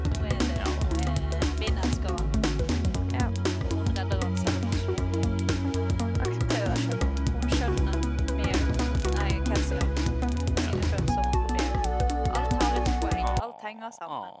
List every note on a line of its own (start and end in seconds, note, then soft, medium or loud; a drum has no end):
0.00 0.36 D2 medium
0.00 2.91 D3 medium
0.00 2.91 A3 medium
0.00 11.04 C#4 medium
0.00 2.91 F#4 medium
0.05 0.12 D4 medium
0.05 kick loud
0.05 kick medium
0.05 closed hi-hat soft
0.12 kick medium
0.12 closed hi-hat medium
0.15 kick medium
0.20 kick soft
0.23 kick soft
0.31 0.38 B2 medium
0.31 kick loud
0.31 cross-stick medium
0.31 closed hi-hat medium
0.40 0.87 D2 medium
0.40 0.52 B3 loud
0.40 snare loud
0.40 closed hi-hat medium
0.56 kick loud
0.56 closed hi-hat soft
0.66 0.73 F#4 loud
0.66 snare medium
0.66 closed hi-hat medium
0.81 kick loud
0.81 closed hi-hat medium
0.91 1.63 D2 loud
0.91 0.98 E4 medium
0.91 closed hi-hat soft
0.95 closed hi-hat soft
0.99 closed hi-hat medium
1.03 1.16 B3 medium
1.03 cross-stick soft
1.03 closed hi-hat medium
1.07 closed hi-hat soft
1.16 kick loud
1.16 closed hi-hat medium
1.32 1.37 B4 medium
1.32 closed hi-hat soft
1.42 1.54 D4 medium
1.42 kick loud
1.42 snare loud
1.42 closed hi-hat medium
1.58 closed hi-hat soft
1.67 2.14 D2 medium
1.67 1.79 B2 medium
1.67 kick loud
1.67 cross-stick medium
1.67 closed hi-hat medium
1.83 1.90 B3 loud
1.83 snare medium
1.83 closed hi-hat soft
1.93 kick loud
1.93 closed hi-hat medium
2.09 2.13 F#4 loud
2.09 closed hi-hat soft
2.18 2.65 A1 medium
2.18 closed hi-hat medium
2.34 2.43 A3 loud
2.34 kick loud
2.34 closed hi-hat medium
2.44 2.59 F#4 loud
2.44 cross-stick medium
2.44 snare loud
2.44 closed hi-hat medium
2.59 2.67 B4 medium
2.59 kick loud
2.59 closed hi-hat soft
2.69 2.89 E2 loud
2.69 2.84 B3 medium
2.69 snare medium
2.69 closed hi-hat medium
2.85 2.92 F#3 medium
2.85 kick loud
2.85 closed hi-hat medium
2.95 3.66 F#2 loud
2.95 6.97 F#3 medium
2.95 6.97 E4 medium
2.95 6.97 A#4 medium
2.95 kick loud
2.95 closed hi-hat medium
3.10 3.17 A#2 medium
3.10 closed hi-hat soft
3.20 3.32 A#3 loud
3.20 kick loud
3.20 closed hi-hat medium
3.36 closed hi-hat soft
3.45 3.52 F#4 loud
3.45 snare loud
3.45 closed hi-hat medium
3.61 kick loud
3.61 cross-stick soft
3.71 4.42 F#2 medium
3.71 3.78 E4 medium
3.71 closed hi-hat medium
3.87 3.96 A#3 medium
3.87 kick loud
3.87 closed hi-hat soft
3.96 closed hi-hat medium
4.12 4.16 A#4 medium
4.12 kick loud
4.12 closed hi-hat soft
4.22 4.33 C#4 medium
4.22 cross-stick medium
4.22 closed hi-hat medium
4.37 closed hi-hat medium
4.47 4.93 F#2 medium
4.47 4.59 A#2 medium
4.47 snare loud
4.47 closed hi-hat medium
4.63 4.70 A#3 loud
4.63 closed hi-hat soft
4.72 kick loud
4.72 snare medium
4.72 closed hi-hat medium
4.88 4.93 F#4 loud
4.98 5.70 F#2 loud
4.98 kick loud
4.98 cross-stick soft
4.98 closed hi-hat medium
5.14 5.18 E4 medium
5.14 closed hi-hat soft
5.23 5.38 A#3 medium
5.23 kick loud
5.23 closed hi-hat medium
5.39 closed hi-hat soft
5.49 5.56 A#4 medium
5.49 kick loud
5.49 snare loud
5.49 closed hi-hat medium
5.65 5.72 C#4 medium
5.74 6.26 F#2 medium
5.74 closed hi-hat medium
5.90 5.97 A#2 medium
5.90 kick loud
5.90 closed hi-hat soft
6.00 6.11 A#3 loud
6.00 closed hi-hat medium
6.15 kick loud
6.15 closed hi-hat soft
6.25 6.97 A#2 medium
6.25 6.32 F#4 loud
6.25 closed hi-hat medium
6.41 kick loud
6.41 cross-stick medium
6.41 closed hi-hat soft
6.50 6.57 E4 medium
6.50 snare loud
6.50 closed hi-hat medium
6.66 6.75 A#3 medium
6.66 kick loud
6.66 closed hi-hat soft
6.76 snare medium
6.76 closed hi-hat medium
6.92 6.96 A#4 medium
6.92 closed hi-hat soft
7.01 7.73 C#2 loud
7.01 11.04 C#3 medium
7.01 7.13 C#4 medium
7.01 11.04 E4 medium
7.01 11.04 B4 medium
7.01 kick loud
7.01 cross-stick medium
7.01 closed hi-hat medium
7.17 closed hi-hat soft
7.27 7.38 B2 medium
7.27 kick loud
7.27 closed hi-hat medium
7.42 7.50 B3 loud
7.42 closed hi-hat medium
7.52 kick loud
7.52 snare loud
7.52 closed hi-hat medium
7.68 7.72 F#4 loud
7.78 8.49 C#2 medium
7.78 kick loud
7.78 closed hi-hat medium
7.93 7.98 E4 medium
7.93 closed hi-hat soft
8.03 8.18 B3 medium
8.03 closed hi-hat medium
8.19 kick loud
8.19 closed hi-hat soft
8.28 8.35 B4 medium
8.28 closed hi-hat medium
8.44 8.51 C#4 medium
8.44 kick loud
8.44 kick medium
8.44 cross-stick medium
8.44 closed hi-hat medium
8.51 kick medium
8.51 snare loud
8.51 closed hi-hat medium
8.54 9.00 C#2 medium
8.54 kick medium
8.59 kick soft
8.62 kick soft
8.70 8.77 B2 medium
8.70 kick loud
8.74 closed hi-hat soft
8.79 8.91 B3 loud
8.79 snare medium
8.79 closed hi-hat medium
8.95 kick loud
8.95 closed hi-hat soft
8.97 closed hi-hat soft
9.00 closed hi-hat soft
9.02 closed hi-hat soft
9.05 9.76 C#2 medium
9.05 9.12 F#4 loud
9.05 closed hi-hat medium
9.09 closed hi-hat soft
9.13 closed hi-hat soft
9.16 cross-stick medium
9.16 closed hi-hat soft
9.20 closed hi-hat soft
9.30 9.37 E4 medium
9.30 kick loud
9.30 closed hi-hat medium
9.46 9.55 B3 medium
9.46 closed hi-hat medium
9.55 kick loud
9.55 snare loud
9.55 closed hi-hat medium
9.63 closed hi-hat soft
9.71 9.76 B4 medium
9.81 10.33 C#2 medium
9.81 9.93 C#4 medium
9.81 kick loud
9.81 cross-stick medium
9.81 closed hi-hat medium
9.97 snare medium
9.97 closed hi-hat medium
10.06 10.18 B2 medium
10.06 kick loud
10.06 closed hi-hat medium
10.22 10.29 B3 loud
10.22 closed hi-hat soft
10.29 11.03 E2 medium
10.29 closed hi-hat soft
10.32 closed hi-hat soft
10.37 closed hi-hat soft
10.40 closed hi-hat soft
10.48 10.57 B2 medium
10.48 kick loud
10.48 closed hi-hat medium
10.57 10.69 B3 medium
10.57 cross-stick medium
10.57 snare loud
10.57 closed hi-hat medium
10.57 high tom soft
10.65 high tom soft
10.73 10.82 F#4 medium
10.73 kick loud
10.73 closed hi-hat soft
10.73 high tom medium
10.75 kick medium
10.75 high tom soft
10.78 kick medium
10.80 kick medium
10.80 snare medium
10.80 closed hi-hat medium
10.83 10.94 E4 medium
10.83 kick soft
10.87 kick soft
10.90 kick soft
10.94 kick soft
10.94 closed hi-hat medium
10.94 mid tom medium
10.98 11.08 B2 loud
10.98 kick loud
11.08 11.80 B1 loud
11.08 11.20 B3 loud
11.08 13.41 B3 medium
11.08 13.41 F#4 medium
11.08 13.09 A4 medium
11.08 13.41 D5 medium
11.08 11.35 G#5 medium
11.08 kick loud
11.08 closed hi-hat medium
11.24 closed hi-hat soft
11.33 11.40 F#4 loud
11.33 11.60 A5 medium
11.33 kick loud
11.33 closed hi-hat medium
11.49 11.58 B3 medium
11.49 closed hi-hat medium
11.59 11.66 E4 medium
11.59 11.86 G#5 medium
11.59 snare loud
11.59 closed hi-hat medium
11.75 kick loud
11.75 cross-stick medium
11.84 12.56 B1 medium
11.84 12.37 F#5 medium
11.84 closed hi-hat medium
12.00 12.04 B4 medium
12.00 kick loud
12.00 closed hi-hat medium
12.10 12.21 D4 medium
12.10 closed hi-hat medium
12.26 kick loud
12.26 closed hi-hat soft
12.35 12.47 B2 medium
12.35 12.62 A5 loud
12.35 cross-stick medium
12.35 closed hi-hat medium
12.51 12.58 B3 loud
12.51 kick loud
12.51 closed hi-hat medium
12.61 13.07 B1 medium
12.61 12.88 G#5 medium
12.61 snare loud
12.61 closed hi-hat medium
12.76 12.81 F#4 loud
12.76 closed hi-hat soft
12.86 13.01 B3 medium
12.86 13.11 F#5 medium
12.86 kick loud
12.86 snare medium
12.86 closed hi-hat medium
13.02 13.06 E4 medium
13.02 closed hi-hat medium
13.11 13.41 B1 loud
13.11 13.41 B4 medium
13.11 13.41 F#5 loud
13.11 kick loud
13.11 cross-stick medium
13.11 closed hi-hat medium
13.27 closed hi-hat soft
13.37 13.41 B4 medium
13.37 kick loud
13.37 closed hi-hat medium